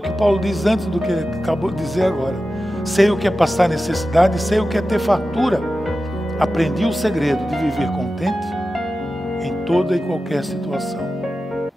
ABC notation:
X:1
M:4/4
L:1/16
Q:1/4=62
K:D#m
V:1 name="Grand piano"
d4 d4 G6 A2 | B4 A2 G A B4 d2 f e | f2 g f e4 d4 e d c A |]
V:2 name="Grand piano" clef=bass
D,, F, G, F, A, A,, A, D A,, F, G, F, A, A,, A, D | D,, F, G, F, B, D, B, D D,, F, G, F, B, D, B, D | F,, F, G, F, A, C, A, C C, F, G, F, A, C, A, C |]